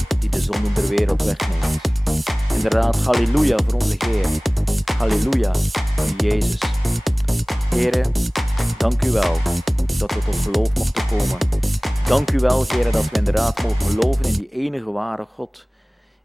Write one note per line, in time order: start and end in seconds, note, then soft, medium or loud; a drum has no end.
0.00 closed hi-hat soft
0.11 kick loud
0.11 closed hi-hat medium
0.22 closed hi-hat medium
0.33 0.47 F1 medium
0.33 open hi-hat loud
0.44 closed hi-hat soft
0.54 kick loud
0.54 clap loud
0.54 closed hi-hat medium
0.65 closed hi-hat medium
0.76 0.90 C2 loud
0.76 open hi-hat loud
0.87 closed hi-hat soft
0.98 kick loud
0.98 closed hi-hat medium
1.09 1.16 D#2 loud
1.09 closed hi-hat soft
1.20 1.34 D#2 medium
1.20 open hi-hat loud
1.31 closed hi-hat soft
1.41 kick loud
1.41 clap loud
1.41 closed hi-hat medium
1.52 closed hi-hat soft
1.63 1.77 D#2 loud
1.63 clap soft
1.63 open hi-hat loud
1.74 closed hi-hat soft
1.85 kick loud
1.85 closed hi-hat medium
1.96 closed hi-hat medium
2.07 2.21 D#2 medium
2.07 open hi-hat loud
2.17 open hi-hat medium
2.28 kick loud
2.28 clap loud
2.28 closed hi-hat medium
2.39 closed hi-hat soft
2.50 2.64 A#1 loud
2.50 open hi-hat loud
2.61 closed hi-hat soft
2.72 kick loud
2.72 closed hi-hat medium
2.83 2.90 G#1 loud
2.83 closed hi-hat soft
2.93 3.08 G#1 medium
2.93 open hi-hat loud
3.04 closed hi-hat soft
3.15 kick loud
3.15 clap loud
3.15 closed hi-hat medium
3.26 closed hi-hat soft
3.37 3.51 G#1 loud
3.37 open hi-hat loud
3.48 closed hi-hat soft
3.59 kick loud
3.59 closed hi-hat medium
3.70 closed hi-hat medium
3.80 3.94 G#1 medium
3.80 open hi-hat loud
3.91 closed hi-hat soft
4.02 kick loud
4.02 clap loud
4.02 closed hi-hat medium
4.13 closed hi-hat soft
4.24 4.38 D#2 loud
4.24 open hi-hat loud
4.35 closed hi-hat soft
4.46 kick loud
4.46 closed hi-hat medium
4.57 4.64 G#1 medium
4.57 closed hi-hat soft
4.67 4.81 G#1 medium
4.67 open hi-hat loud
4.78 closed hi-hat soft
4.89 kick loud
4.89 clap loud
4.89 closed hi-hat medium
5.00 closed hi-hat soft
5.11 5.25 G#1 loud
5.11 clap soft
5.11 open hi-hat medium
5.22 closed hi-hat soft
5.33 kick loud
5.33 closed hi-hat medium
5.44 closed hi-hat medium
5.54 5.68 G#1 medium
5.54 open hi-hat medium
5.65 open hi-hat medium
5.76 kick loud
5.76 clap loud
5.87 closed hi-hat medium
5.98 6.12 D#2 loud
5.98 open hi-hat loud
6.09 closed hi-hat medium
6.20 kick loud
6.20 closed hi-hat medium
6.31 6.38 A#1 loud
6.31 closed hi-hat medium
6.41 6.55 A#1 medium
6.41 open hi-hat loud
6.52 closed hi-hat medium
6.63 kick loud
6.63 clap loud
6.63 closed hi-hat medium
6.74 closed hi-hat medium
6.85 6.99 A#1 loud
6.85 open hi-hat medium
6.96 closed hi-hat medium
7.07 kick loud
7.07 closed hi-hat medium
7.17 closed hi-hat medium
7.28 7.42 A#1 medium
7.28 open hi-hat medium
7.39 closed hi-hat medium
7.50 kick loud
7.50 clap loud
7.50 closed hi-hat medium
7.61 closed hi-hat medium
7.72 7.86 F2 loud
7.72 open hi-hat loud
7.83 closed hi-hat medium
7.94 kick loud
7.94 closed hi-hat medium
8.04 8.11 A#1 medium
8.04 closed hi-hat medium
8.15 8.29 A#1 medium
8.15 open hi-hat loud
8.26 closed hi-hat medium
8.37 kick loud
8.37 clap loud
8.37 closed hi-hat medium
8.48 closed hi-hat medium
8.59 8.73 A#1 loud
8.59 clap soft
8.59 open hi-hat loud
8.70 closed hi-hat medium
8.81 kick loud
8.81 closed hi-hat medium
8.91 closed hi-hat medium
9.02 9.16 A#1 loud
9.02 kick medium
9.02 open hi-hat medium
9.13 open hi-hat medium
9.24 kick loud
9.24 clap loud
9.24 closed hi-hat medium
9.35 closed hi-hat medium
9.46 9.60 F2 loud
9.46 open hi-hat loud
9.57 closed hi-hat medium
9.67 kick loud
9.67 closed hi-hat medium
9.78 9.85 F1 medium
9.78 closed hi-hat medium
9.89 10.03 F1 medium
9.89 open hi-hat loud
10.00 closed hi-hat medium
10.11 kick loud
10.11 clap loud
10.11 closed hi-hat medium
10.22 closed hi-hat medium
10.33 10.47 F1 loud
10.33 open hi-hat loud
10.44 closed hi-hat medium
10.54 kick loud
10.54 closed hi-hat medium
10.65 closed hi-hat medium
10.76 10.90 F1 loud
10.76 open hi-hat loud
10.87 closed hi-hat medium
10.98 kick loud
10.98 clap loud
10.98 closed hi-hat medium
11.09 closed hi-hat medium
11.20 11.34 C2 loud
11.20 open hi-hat loud
11.31 closed hi-hat medium
11.41 kick loud
11.41 closed hi-hat medium
11.52 11.59 G#1 loud
11.52 closed hi-hat soft
11.63 11.77 G#1 medium
11.63 open hi-hat loud
11.74 closed hi-hat soft
11.85 kick loud
11.85 clap loud
11.85 closed hi-hat medium
11.96 closed hi-hat medium
12.06 12.21 G#1 loud
12.06 clap soft
12.06 open hi-hat loud
12.17 closed hi-hat medium
12.28 kick loud
12.28 closed hi-hat medium
12.39 closed hi-hat medium
12.50 12.64 G#1 medium
12.50 open hi-hat loud
12.61 open hi-hat medium
12.72 kick loud
12.72 clap loud
12.83 closed hi-hat medium
12.93 13.07 D#2 loud
12.93 open hi-hat loud
13.04 closed hi-hat medium
13.15 kick loud
13.15 closed hi-hat medium
13.26 13.33 F1 medium
13.26 closed hi-hat soft
13.37 13.51 F1 medium
13.37 open hi-hat loud
13.48 closed hi-hat soft
13.59 kick loud
13.59 clap loud
13.59 closed hi-hat medium
13.70 closed hi-hat medium
13.80 13.94 F1 loud
13.80 open hi-hat loud
13.91 closed hi-hat soft
14.02 kick loud
14.02 closed hi-hat medium
14.13 closed hi-hat soft
14.24 14.38 F1 medium
14.24 open hi-hat loud
14.35 closed hi-hat soft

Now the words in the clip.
die de zonden der wereld wegneemt. Inderdaad, halleluja voor onze Heer. Halleluja voor Jezus. Heren, dank u wel dat we tot geloof mochten komen. Dank u wel, Heren, dat we inderdaad mogen geloven in die enige ware God